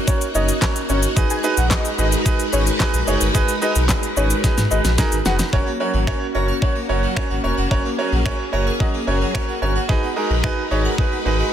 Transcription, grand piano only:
0.07 C#4 F#4 A#4 C#5
0.35 C#4 F#4 A#4 C#5
0.62 C#4 F#4 A#4 C#5
0.89 C#4 F#4 A#4 C#5
1.16 D#4 F#4 G#4 B4
1.44 D#4 F#4 G#4 B4
1.71 D#4 F#4 G#4 B4
1.98 D#4 F#4 G#4 B4
2.25 D#4 F#4 G#4 B4
2.53 D#4 F#4 G#4 B4
2.80 D#4 F#4 G#4 B4
3.07 D#4 F#4 G#4 C#5
3.34 D#4 F#4 G#4 B4
3.62 D#4 F#4 G#4 B4
3.89 D#4 F#4 G#4 B4
4.16 D#4 F#4 G#4 B4
4.44 D#4 F#4 G#4 B4
4.71 D#4 F#4 G#4 B4
4.98 D#4 F#4 G#4 A#4
5.26 D#4 F#4 G#4 B4
5.53 C#4 F#4 A#4 C#5
5.80 C#4 F#4 A#4 C#5
6.07 C#4 F#4 A#4 C#5
6.35 C#4 F#4 A#4 C#5
6.62 C#4 F#4 A#4 C#5
6.89 C#4 F#4 A#4 C#5
7.16 C#4 F#4 A#4 C#5
7.43 C#4 F#4 A#4 C#5
7.71 C#4 F#4 A#4 C#5
7.98 C#4 F#4 A#4 C#5
8.25 C#4 F#4 A#4 C#5
8.52 C#4 F#4 A#4 C#5
8.80 C#4 F#4 A#4 D#5
9.07 C#4 F#4 A#4 C#5
9.34 C#4 F#4 A#4 C#5
9.62 C#4 F#4 A#4 C#5
9.89 D#4 F#4 G#4 B4
10.16 D#4 F#4 G#4 A#4
10.43 D#4 F#4 G#4 B4
10.71 D#4 F#4 G#4 C#5
10.98 D#4 F#4 G#4 B4
11.25 D#4 F#4 G#4 B4

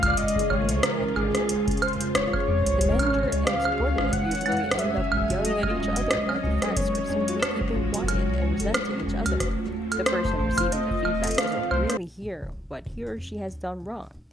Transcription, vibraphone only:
0.03 F4
0.17 G#3
0.36 G#4
0.50 G#3
0.69 C5
0.83 G#3
1.02 C#4
1.16 G#3
1.35 F4
1.49 G#3
1.68 C#4
1.82 G#3
2.01 F4
2.15 G#3
2.34 G#4
2.48 G#3
2.67 C5
2.81 G#3
3.00 C#4
3.14 G#3
3.33 G#3
3.47 C#4
3.65 G#4
3.80 C#4
3.98 G#3
4.13 G#3
4.31 C#5
4.46 G#3
4.64 A4
4.79 G#3
4.97 C#4
5.12 G#3
5.30 F#4
5.45 G#3
5.63 C#4
5.78 G#3
5.96 F#4
6.11 G#3
6.29 C#5
6.44 G#3
6.62 A4
6.77 G#3
6.95 C#4
7.10 G#3
7.28 F#4
7.42 G#3
7.61 C#4
7.76 G#3
7.94 F#4
8.08 G#3
8.27 C#5
8.41 G#3
8.60 A4
8.74 G#3
8.93 C#4
9.07 G#3
9.26 F#4
9.40 A3
9.59 F4
9.73 A3
9.92 A4
10.06 A3
10.25 A5
10.39 A3
10.58 F5
10.72 A3
10.91 F4
11.05 A3
11.24 A4
11.38 A3
11.57 F4
11.71 A3
11.90 A4

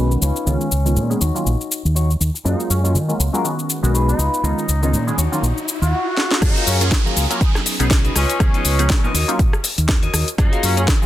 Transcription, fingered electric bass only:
Already playing: B1
0.22 C#2
0.46 C#2
0.71 C#2
0.96 A#2
1.21 D#2
1.46 A#1
1.85 D#2
2.20 D#2
2.45 F#2
2.70 F#2
2.95 D#3
3.19 C#2
3.83 B1
4.18 C#2
4.43 C#2
4.68 C#2
4.93 A#2
5.18 D#2
5.42 A#1
5.82 D#2
6.42 F#2
6.66 F#2
6.91 D#3
7.16 C#2
7.80 B1
8.15 C#2
8.40 C#2
8.65 C#2
8.90 A#2
9.14 D#2
9.39 A#1
9.78 D#2
10.13 D#2
10.38 F#2
10.63 F#2
10.88 D#3

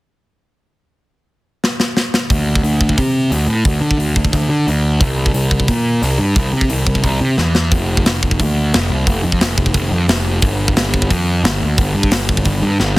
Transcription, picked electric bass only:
2.30 D2
2.63 D2
2.98 C3
3.31 D2
3.47 A2
3.65 D2
3.81 D3
3.97 D2
4.16 D2
4.33 D2
4.49 D3
4.67 D2
5.00 C2
5.34 C2
5.68 A#2
6.02 C2
6.18 G2
6.36 C2
6.53 C3
6.70 C2
6.87 C2
7.04 C2
7.21 C3
7.38 E2
7.72 F1
8.05 F1
8.39 D2
8.74 F1
8.90 C2
9.06 F1
9.24 F2
9.41 F1
9.58 F1
9.74 F1
9.91 F2
10.08 F1
10.42 G1
10.76 G1
11.10 F2
11.43 G1
11.61 D2
11.78 G1
11.94 G2
12.12 G1
12.29 G1
12.45 G1
12.62 G2
12.79 G1

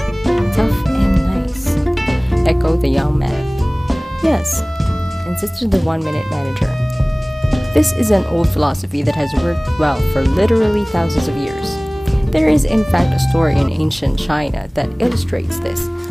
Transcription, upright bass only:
Already playing: G1
0.24 A1
1.16 G1
2.08 B1
2.98 C2
3.90 E2
4.80 F#2
5.72 G2
6.62 B2
7.53 A2
8.45 F#2
9.36 D#2
10.25 E2
11.16 D2
12.07 A1
12.99 C2

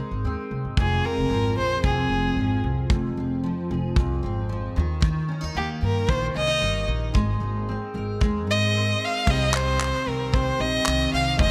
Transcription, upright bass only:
0.11 G#1
0.25 D#2
0.51 C2
0.65 G#1
0.77 F1
1.18 F1
1.30 G#1
1.57 A#1
1.84 C2
2.09 F1
2.36 G#1
2.64 C2
2.90 F1
3.17 F1
3.71 F1
3.96 C2
4.24 G#1
4.77 D#2
5.43 D#2
5.56 D#2
5.82 G2
6.09 A#1
6.36 C2
6.62 G1
6.88 A#1
7.15 G#1
7.41 G#1
7.94 G#1
8.21 D#2
8.48 G#2
9.27 C2
10.06 C2
10.60 A#1
10.87 C2
11.13 C2
11.40 F1

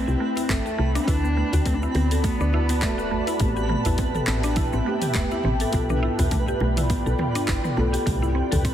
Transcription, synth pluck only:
0.07 G4
0.20 A3
0.37 E4
0.49 C4
0.66 A4
0.78 A3
0.95 D4
1.08 E4
1.24 B3
1.37 A3
1.54 F#4
1.67 A3
1.83 E4
1.96 B3
2.12 A4
2.24 A3
2.41 D4
2.54 E4
2.70 B3
2.82 A3
2.98 F#4
3.11 A3
3.28 E4
3.40 A3
3.57 G4
3.69 A3
3.86 E4
3.99 C4
4.16 A4
4.28 C4
4.44 D4
4.57 E4
4.73 C4
4.86 A3
5.03 G4
5.15 A3
5.32 E4
5.45 C4
5.61 A4
5.74 B3
5.90 D4
6.03 E4
6.19 B3
6.32 A3
6.48 G4
6.61 A3
6.78 E4
6.90 B3
7.06 A4
7.19 B3
7.35 D4
7.47 E4
7.64 B3
7.77 A3
7.93 G4
8.06 A3
8.22 E4
8.35 C4
8.52 A4
8.65 C4

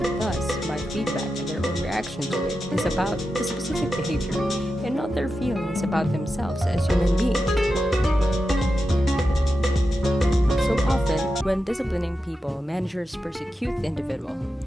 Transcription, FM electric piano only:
Already playing: C#3 G#3 F4 C#5
2.30 F#3 F#4 A#4
2.35 C#5
4.30 C#3 G#3 F4
4.35 C#5
6.49 D#5
6.61 F5
6.78 C#5
6.89 F#3 F#4 A#4 C#5
7.74 F#3 F#4 A#4 C#5
8.19 F#3 F#4 A#4 C#5
8.89 C#3 G#3 F4 C#5
10.03 C#3 G#3 F4 C#5
10.48 C#3 G#3 F4 C#5
10.90 F5
11.07 A#5
11.19 G#5
11.35 F5

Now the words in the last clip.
Thus, my feedback and their own reaction to it is about the specific behavior and not their feelings about themselves as human beings. So often, when disciplining people, managers persecute the individual.